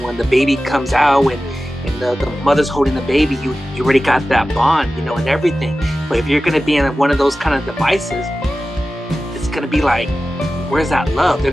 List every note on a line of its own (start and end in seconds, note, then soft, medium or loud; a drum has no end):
0.00 0.20 A#1 medium
0.00 0.21 A#2 medium
0.00 0.23 F3 medium
0.00 0.23 A#3 medium
0.00 0.41 A#4 medium
0.21 0.85 C2 medium
0.21 0.87 C3 medium
0.21 0.88 G3 medium
0.21 0.88 C4 medium
0.21 kick loud
0.21 open hi-hat soft
0.40 0.57 D5 medium
0.56 0.91 C5 medium
0.56 open hi-hat medium
0.87 1.20 A#1 medium
0.87 1.20 A#2 medium
0.87 1.20 F3 medium
0.87 1.21 A#3 loud
0.87 kick medium
0.87 open hi-hat soft
0.92 1.52 A#4 medium
1.20 1.83 F1 medium
1.20 1.86 F2 medium
1.20 1.86 C3 medium
1.20 1.86 F3 medium
1.20 snare loud
1.20 open hi-hat medium
1.55 open hi-hat soft
1.87 2.18 G2 medium
1.87 2.19 G3 medium
1.87 2.19 D4 medium
1.87 2.20 G4 medium
1.87 kick medium
1.87 open hi-hat medium
2.20 2.51 G1 medium
2.20 2.52 G2 medium
2.20 2.52 D3 medium
2.20 2.53 G3 medium
2.20 2.37 C5 medium
2.20 kick loud
2.20 open hi-hat soft
2.38 2.54 A#4 medium
2.51 2.83 G1 medium
2.51 2.80 G2 medium
2.51 2.80 D3 medium
2.51 3.20 D5 medium
2.51 snare medium
2.51 open hi-hat medium
2.71 snare soft
2.85 3.17 F1 medium
2.85 3.18 F2 medium
2.85 3.18 C3 medium
2.85 3.18 F3 medium
2.85 kick loud
2.85 open hi-hat medium
3.18 3.49 D2 medium
3.18 3.51 D3 medium
3.18 3.51 A3 loud
3.18 3.51 D4 loud
3.18 4.14 G4 medium
3.18 kick medium
3.18 open hi-hat medium
3.51 4.46 G1 medium
3.51 4.49 G2 medium
3.51 4.49 D3 medium
3.51 4.50 G3 medium
3.51 open hi-hat soft
3.84 snare loud
3.84 open hi-hat medium
4.18 snare soft
4.34 floor tom medium
4.49 4.72 D#2 medium
4.49 5.79 D#3 medium
4.49 5.82 A#3 medium
4.49 5.81 D#4 medium
4.49 4.98 A#4 medium
4.49 kick medium
4.49 crash medium
4.83 5.05 D#2 medium
4.83 kick medium
4.98 5.18 A4 medium
5.10 5.47 D5 medium
5.16 5.38 D#2 medium
5.16 snare medium
5.16 open hi-hat soft
5.43 5.80 C5 medium
5.50 5.71 D#2 medium
5.79 6.03 D#2 medium
5.79 7.10 D#3 medium
5.79 7.11 A#3 medium
5.79 6.75 A#4 medium
5.79 kick loud
5.79 open hi-hat medium
5.84 7.12 D#4 medium
6.14 6.36 D#2 medium
6.14 kick medium
6.46 6.90 A#1 medium
6.46 snare loud
6.46 open hi-hat medium
6.80 kick medium
7.12 7.34 A#1 medium
7.12 8.41 A#2 medium
7.12 8.44 F3 medium
7.12 7.80 A#4 medium
7.12 kick loud
7.12 open hi-hat medium
7.16 8.44 A#3 medium
7.46 7.67 A#1 medium
7.46 kick medium
7.77 8.00 A#1 medium
7.77 8.12 D5 medium
7.77 snare medium
7.77 open hi-hat medium
8.11 8.33 A#1 medium
8.11 8.41 F5 medium
8.42 8.87 A#1 medium
8.42 9.73 A#2 medium
8.42 9.77 F3 medium
8.42 9.74 A#3 medium
8.42 9.38 D5 medium
8.42 kick loud
8.42 open hi-hat medium
8.77 kick medium
9.09 9.53 A#1 medium
9.09 snare loud
9.09 open hi-hat medium
9.43 kick medium
9.74 9.97 F1 medium
9.74 11.03 F2 medium
9.74 11.05 C3 medium
9.74 11.06 F3 loud
9.74 10.42 C5 medium
9.74 kick loud
9.74 open hi-hat soft
10.08 10.30 F1 medium
10.08 kick medium
10.40 10.63 F1 medium
10.40 10.72 D5 loud
10.40 snare loud
10.40 open hi-hat soft
10.72 10.95 F1 medium
10.72 11.07 C5 medium
11.05 11.28 F1 medium
11.05 11.52 F2 medium
11.05 11.52 C3 medium
11.05 11.52 F3 medium
11.05 11.52 A4 medium
11.05 kick loud
11.05 open hi-hat soft
11.39 11.52 F1 medium
11.39 kick medium